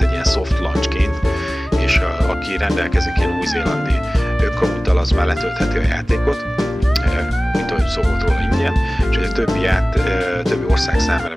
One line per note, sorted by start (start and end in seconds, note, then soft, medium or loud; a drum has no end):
0.00 0.21 C2 medium
0.00 0.15 C4 medium
0.00 0.15 E4 medium
0.00 0.15 G4 medium
0.00 0.15 C5 medium
0.00 0.25 E5 loud
0.00 kick medium
0.00 closed hi-hat medium
0.15 closed hi-hat soft
0.25 0.45 C#2 medium
0.25 0.63 C#4 medium
0.25 0.63 E4 medium
0.25 0.64 G4 medium
0.25 0.63 A4 medium
0.25 0.37 E5 loud
0.25 kick loud
0.25 closed hi-hat medium
0.51 0.78 D5 medium
0.51 kick loud
0.51 closed hi-hat medium
0.63 0.92 C#2 medium
0.75 1.12 C#4 medium
0.75 1.12 E4 medium
0.75 1.13 G4 medium
0.75 1.13 A4 medium
0.75 1.24 C#5 medium
0.75 snare loud
0.75 closed hi-hat medium
0.99 1.19 D2 medium
0.99 kick medium
0.99 closed hi-hat medium
1.11 snare soft
1.22 1.42 E2 loud
1.22 1.61 C#4 medium
1.22 1.61 E4 medium
1.22 1.61 G4 medium
1.22 1.61 A4 medium
1.22 1.68 C#5 medium
1.22 kick medium
1.22 closed hi-hat medium
1.36 closed hi-hat medium
1.48 1.67 C#2 medium
1.48 closed hi-hat medium
1.67 1.77 D#5 medium
1.72 1.92 C2 medium
1.72 2.10 C#4 medium
1.72 2.10 E4 medium
1.72 2.10 G4 medium
1.72 2.10 A4 medium
1.72 2.25 E5 loud
1.72 snare loud
1.72 closed hi-hat medium
1.96 2.15 C#2 medium
1.96 kick medium
1.96 closed hi-hat medium
2.20 2.40 D2 medium
2.20 2.59 C4 medium
2.20 2.59 D4 medium
2.20 2.59 F4 medium
2.20 2.59 A4 medium
2.20 2.68 F5 loud
2.20 kick loud
2.20 closed hi-hat medium
2.44 closed hi-hat medium
2.57 2.86 D2 medium
2.69 3.07 C4 medium
2.69 3.07 D4 medium
2.69 3.07 F4 medium
2.69 3.08 C5 medium
2.69 snare loud
2.69 closed hi-hat medium
2.93 3.13 E2 medium
2.93 3.18 G5 loud
2.93 kick medium
2.93 closed hi-hat medium
3.06 snare soft
3.17 3.37 F2 medium
3.17 3.55 C4 medium
3.17 3.55 D4 medium
3.17 3.55 F4 medium
3.17 3.24 G#4 medium
3.17 3.42 A5 loud
3.17 kick medium
3.17 closed hi-hat medium
3.24 3.59 A4 medium
3.42 3.61 D2 medium
3.42 3.96 F5 loud
3.42 snare soft
3.42 closed hi-hat medium
3.66 3.86 D3 medium
3.66 4.04 C4 medium
3.66 4.04 D4 medium
3.66 4.04 F4 medium
3.66 4.04 A4 medium
3.66 snare loud
3.66 closed hi-hat medium
3.90 4.10 A1 medium
3.90 kick loud
3.90 closed hi-hat medium
3.94 4.17 E5 medium
4.03 closed hi-hat medium
4.14 4.34 A#1 loud
4.14 4.52 A#3 medium
4.14 4.53 D4 medium
4.14 4.53 F4 medium
4.14 4.53 A#4 medium
4.14 4.86 D5 loud
4.14 kick loud
4.14 closed hi-hat loud
4.39 kick loud
4.39 closed hi-hat medium
4.51 4.81 A#1 loud
4.51 snare soft
4.63 5.01 A#3 medium
4.63 5.01 D4 medium
4.63 5.01 F4 medium
4.63 5.01 C5 medium
4.63 snare loud
4.63 closed hi-hat medium
4.87 5.07 C2 medium
4.87 kick medium
4.87 closed hi-hat medium
5.00 snare soft
5.11 5.31 D2 medium
5.11 5.49 A#3 medium
5.11 5.49 D4 medium
5.11 5.49 F4 medium
5.11 5.49 G4 medium
5.11 5.24 D5 medium
5.11 kick medium
5.11 closed hi-hat medium
5.36 5.56 A#1 medium
5.36 5.82 F5 loud
5.36 snare soft
5.36 closed hi-hat medium
5.60 5.80 G#1 medium
5.60 5.99 A#3 medium
5.60 5.99 D4 medium
5.60 5.99 F4 medium
5.60 5.99 C5 medium
5.60 snare medium
5.60 closed hi-hat medium
5.84 6.04 A1 medium
5.84 kick medium
5.84 closed hi-hat medium
6.09 6.29 A#1 medium
6.09 6.47 A#3 medium
6.09 6.47 D4 medium
6.09 6.47 F4 medium
6.09 6.47 C5 medium
6.09 6.79 D5 loud
6.09 kick loud
6.09 closed hi-hat medium
6.33 closed hi-hat medium
6.45 6.75 A#1 medium
6.58 6.95 A#3 medium
6.58 6.96 D4 medium
6.58 6.96 F4 medium
6.58 6.96 G4 medium
6.58 snare loud
6.58 closed hi-hat medium
6.82 7.02 C2 medium
6.82 7.29 F5 loud
6.82 kick medium
6.82 closed hi-hat medium
6.95 snare soft
7.06 7.25 D2 medium
7.06 7.44 A#3 medium
7.06 7.44 D4 medium
7.06 7.44 F4 medium
7.06 7.44 C5 medium
7.06 kick medium
7.06 closed hi-hat medium
7.19 closed hi-hat medium
7.29 7.49 A#1 loud
7.29 7.83 G5 loud
7.29 closed hi-hat medium
7.54 7.74 D#1 medium
7.54 7.92 A#3 medium
7.54 7.92 D4 medium
7.54 7.92 F4 medium
7.54 7.93 A#4 medium
7.54 snare loud
7.54 closed hi-hat medium
7.79 7.98 E1 medium
7.79 8.07 E5 loud
7.79 kick medium
7.79 closed hi-hat medium
8.03 8.22 F1 medium
8.03 8.41 A3 medium
8.03 8.41 C4 medium
8.03 8.41 F4 medium
8.03 8.41 A4 medium
8.03 8.29 F5 loud
8.03 kick loud
8.03 closed hi-hat medium
8.27 8.56 G5 loud
8.27 kick loud
8.27 closed hi-hat medium
8.38 8.48 F1 loud
8.51 8.71 F2 loud
8.51 8.89 A3 medium
8.51 8.89 C4 medium
8.51 8.89 F4 medium
8.51 8.89 C5 medium
8.51 9.05 A5 loud
8.51 snare loud
8.51 closed hi-hat medium
8.76 8.95 C2 medium
8.76 kick loud
8.76 closed hi-hat medium
8.88 snare soft
8.99 9.19 A1 medium
8.99 9.37 A3 medium
8.99 9.37 C4 medium
8.99 9.37 F4 medium
8.99 9.38 G4 medium
8.99 kick loud
8.99 closed hi-hat medium
9.03 9.44 F5 medium
9.23 9.43 G1 medium
9.23 snare soft
9.23 closed hi-hat medium
9.42 9.51 D#5 medium
9.48 9.67 G#1 medium
9.48 9.86 A3 medium
9.48 9.86 C4 medium
9.48 9.86 F4 medium
9.48 9.86 A4 medium
9.48 9.97 E5 medium
9.48 snare loud
9.48 closed hi-hat medium
9.72 9.92 A1 medium
9.72 kick loud
9.72 closed hi-hat medium
9.97 10.16 A#1 medium
9.97 10.34 C4 medium
9.97 10.35 D4 medium
9.97 10.35 F4 medium
9.97 10.03 A4 medium
9.97 10.40 F5 loud
9.97 kick loud
9.97 closed hi-hat loud
10.04 10.37 A#4 medium
10.20 closed hi-hat medium
10.33 10.62 A#1 medium
10.45 10.83 C4 medium
10.45 10.83 D4 medium
10.45 10.83 F4 medium
10.45 10.83 G4 medium
10.45 snare loud
10.45 closed hi-hat medium
10.69 10.89 C2 medium
10.69 10.96 G5 medium
10.69 kick medium
10.69 closed hi-hat medium
10.82 snare soft
10.93 11.17 D2 loud
10.93 11.27 C4 medium
10.93 11.27 D4 medium
10.93 11.27 F4 medium
10.93 11.27 A#4 medium
10.93 11.21 A5 loud
10.93 kick medium
10.93 closed hi-hat medium
11.06 closed hi-hat medium
11.17 11.27 A#1 medium
11.17 11.27 F5 loud
11.17 closed hi-hat medium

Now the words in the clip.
egy ilyen soft launchként, és aki rendelkezik ilyen új-zélandi accounttal, az már letöltheti a játékot, mint ahogy szó volt róla ingyen, és egy a többi, át, többi ország számára